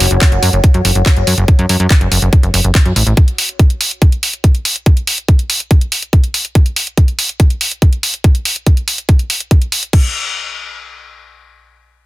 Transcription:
Already playing: F#4 C#5 F#5
0.00 F#1, open hi-hat
0.11 F#1, closed hi-hat
0.21 kick, clap, closed hi-hat
0.32 F#1, closed hi-hat
0.43 F#2, open hi-hat
0.53 F#1, closed hi-hat
0.64 kick, closed hi-hat
0.74 F#2, closed hi-hat
0.85 F#1, open hi-hat
0.95 F#1, closed hi-hat
1.06 kick, clap, closed hi-hat
1.17 F#1, closed hi-hat
1.27 F#2, open hi-hat
1.38 F#1, closed hi-hat
1.48 kick, closed hi-hat
1.59 F#2, closed hi-hat
1.69 F#2, open hi-hat
1.80 F#2, closed hi-hat
1.90 kick, clap, closed hi-hat
2.01 F#1, closed hi-hat
2.12 F#1, open hi-hat
2.22 F#1, closed hi-hat
2.33 kick, closed hi-hat
2.43 F#1, closed hi-hat
2.54 F#1, open hi-hat
2.64 F#1, closed hi-hat
2.75 kick, clap, closed hi-hat
2.86 F#2, closed hi-hat
2.96 A1, open hi-hat
3.07 A1, closed hi-hat
3.17 kick, closed hi-hat
3.28 closed hi-hat
3.38 open hi-hat
3.49 closed hi-hat
3.59 kick, closed hi-hat
3.70 closed hi-hat
3.81 open hi-hat
3.91 closed hi-hat
4.02 kick, closed hi-hat
4.12 closed hi-hat
4.23 open hi-hat
4.33 closed hi-hat
4.44 kick, closed hi-hat
4.55 closed hi-hat
4.65 open hi-hat
4.76 closed hi-hat
4.86 kick, closed hi-hat
4.97 closed hi-hat
5.07 open hi-hat
5.18 closed hi-hat
5.28 kick, closed hi-hat
5.39 closed hi-hat
5.50 open hi-hat
5.60 closed hi-hat
5.71 kick, closed hi-hat
5.81 closed hi-hat
5.92 open hi-hat
6.02 closed hi-hat
6.13 kick, closed hi-hat
6.24 closed hi-hat
6.34 open hi-hat
6.45 closed hi-hat
6.55 kick, closed hi-hat
6.66 closed hi-hat
6.76 open hi-hat
6.87 closed hi-hat
6.97 kick, closed hi-hat
7.08 closed hi-hat
7.19 open hi-hat
7.29 closed hi-hat
7.40 kick, closed hi-hat
7.50 closed hi-hat
7.61 open hi-hat
7.71 closed hi-hat
7.82 kick, closed hi-hat
7.93 closed hi-hat
8.03 open hi-hat
8.14 closed hi-hat
8.24 kick, closed hi-hat
8.35 closed hi-hat
8.45 open hi-hat
8.56 closed hi-hat
8.67 kick, closed hi-hat
8.77 closed hi-hat
8.88 open hi-hat
8.98 closed hi-hat
9.09 kick, closed hi-hat
9.19 closed hi-hat
9.30 open hi-hat
9.40 closed hi-hat
9.51 kick, closed hi-hat
9.62 closed hi-hat
9.72 open hi-hat
9.83 closed hi-hat
9.93 kick, crash

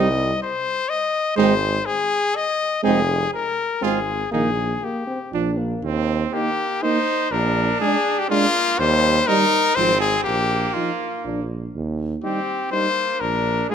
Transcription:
Already playing: C2 D#5
0.43 C5
0.89 D#5
1.36 G#1 G#3 C4 D#4 C5
1.86 G#4
2.36 D#5
2.83 F1 G#3 C4 D#4 G#4
3.34 A#4
3.81 G#1 G#3 C4 F4 G#4
4.32 A#1 D#3 A#3 D#4 G#4
4.81 A#3 G4
5.07 C4
5.33 A#1 F3 D4
5.58 A#3
5.83 D#2 C4
6.33 A#3 D#4 G4
6.83 A#3 D#4 C5
7.31 A#1 D4 A#4
7.80 G#3 D4 G#4
8.19 G4
8.29 G#3 A#3 D4 F4
8.79 D#2 G3 C5
9.27 G3 D#4 A#4
9.75 G#1 F3 C4 C5
10.00 G#4
10.24 A#1 A#3 G4
10.74 F3 D#4 F4
11.24 A#1 F3 D4
11.75 D#2
12.24 G3 C4 D#4 G4
12.71 G3 A#3 D#4 C5
13.20 A#1 D4 A#4
13.69 G#3 D4 F4 G#4

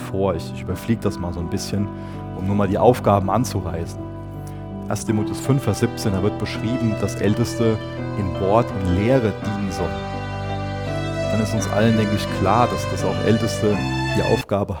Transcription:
Already playing: E1 E2 G3 D4 E4
0.00 B2
0.34 G3
0.70 G1 G2 B3 E4
1.05 E4
1.41 F#4
1.78 E4
2.14 D3
2.50 G3
2.87 G2
3.23 E4
3.61 F#4
3.98 E4
4.34 D3
4.71 G3
5.07 E1 E2 E4 G4
5.26 G4
5.44 D4 G4 D5
5.62 E4
5.80 B3 E4 G4
5.99 D5
6.17 E4 D5
6.36 G4
6.54 B2 E5
6.73 E4
6.91 G4 D5
7.09 G4
7.26 E2 B3 E4 D5
7.45 G4
7.63 D4 E4 G4
7.81 E4
7.97 B2 E4 G4 C5
8.16 D5
8.34 E4 D5
8.53 G4
8.71 B2 G4 B4
8.89 E4
9.06 G4 D5
9.24 G4
9.41 G1 G2 B3 G4
9.59 B4
9.77 B4 D5
9.95 G4
10.13 B3 D4 B4
10.31 E5
10.49 G4 D5
10.68 B4
10.87 D3 E4 E5
11.04 G4
11.22 B3 B4 D5
11.40 B4
11.57 G2 D4 G4 D5
11.76 B4
11.93 E4 B4
12.11 G4
12.28 B2 E4 B4 C5
12.47 E5
12.63 D4 G4 D5
12.82 B4
12.99 D3 B3 D5
13.18 G4
13.36 D4 B4 D5
13.55 B4
13.73 C2 C4 E4 A5
13.91 E4
14.08 E4 F#4 E5
14.27 C4

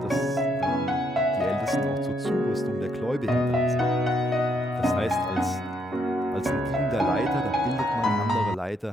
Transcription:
Already playing: B1 B2 F#3 D#4 F#4 B4
0.10 C#3 C#5
0.37 E5
0.63 B3 C#4 E4 G#5
0.88 F#5
1.16 E5
1.40 D#5
1.68 C#5
1.73 C#3
2.24 G#3 A#3 F#4
3.28 B2 D#5
3.54 E5
3.79 B3 D#4 F#4 F#5
4.06 F#5
4.32 D#5
4.83 F#2 D#5
5.11 G#5
5.36 F#2 F#5
5.92 A#3 C#4 F#4
6.45 C#2 C#5
6.74 E5
7.00 E3 C#4 D#4 G#5
7.26 F#5
7.54 G#5
7.79 A#5
8.04 G#2 B5
8.30 A#5

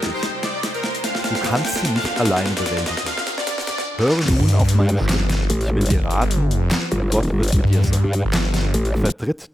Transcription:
Already playing: C3 G3 D#4 G4 C5 G5, riser
0.02 snare, closed hi-hat
0.13 C5
0.23 snare, closed hi-hat
0.43 D5, snare, closed hi-hat
0.63 snare, closed hi-hat
0.74 A#4, closed hi-hat
0.84 snare
0.95 closed hi-hat
1.04 F2 F3 D4 A4 F5, snare, closed hi-hat
1.15 snare
1.23 A4 F5, snare, closed hi-hat
1.35 snare, closed hi-hat
1.44 snare, closed hi-hat
1.55 snare
1.65 G5, snare, closed hi-hat
1.76 F5, snare
1.85 snare, closed hi-hat
1.96 F5, snare
2.05 snare, closed hi-hat
2.16 snare
2.25 snare, closed hi-hat
2.36 snare, closed hi-hat
2.46 snare
2.57 D5, snare, closed hi-hat
2.66 A#2 A#4 F5, snare, closed hi-hat
2.77 snare
2.84 F4 D#5, snare, closed hi-hat
2.97 snare, closed hi-hat
3.06 A#4 F5, snare, closed hi-hat
3.18 snare
3.27 snare, closed hi-hat
3.38 D5, snare
3.47 snare, closed hi-hat
3.58 snare
3.67 D5, snare, closed hi-hat
3.78 snare
3.99 snare
4.08 snare
4.19 snare
4.28 G1, kick, closed hi-hat, crash
4.39 G2
4.48 closed hi-hat
4.59 G2, kick, closed hi-hat
4.69 closed hi-hat
4.80 G2
4.89 closed hi-hat
5.00 G1
5.09 G1, snare, clap, closed hi-hat
5.29 snare, closed hi-hat
5.50 A1, closed hi-hat
5.61 closed hi-hat
5.81 closed hi-hat
5.86 closed hi-hat
5.90 G1, kick, closed hi-hat
6.11 closed hi-hat
6.22 closed hi-hat
6.31 closed hi-hat
6.46 F#1
6.51 closed hi-hat
6.71 snare, clap, closed hi-hat
6.92 G1, closed hi-hat
7.12 closed hi-hat
7.23 closed hi-hat
7.32 G1
7.43 closed hi-hat
7.48 closed hi-hat
7.52 G1, kick, closed hi-hat
7.64 G2
7.73 closed hi-hat
7.84 G2, kick, closed hi-hat
7.93 closed hi-hat
8.04 G2
8.13 closed hi-hat
8.24 G1
8.34 G1, snare, clap, closed hi-hat
8.54 snare, closed hi-hat
8.74 A1, closed hi-hat
8.85 closed hi-hat
9.05 closed hi-hat

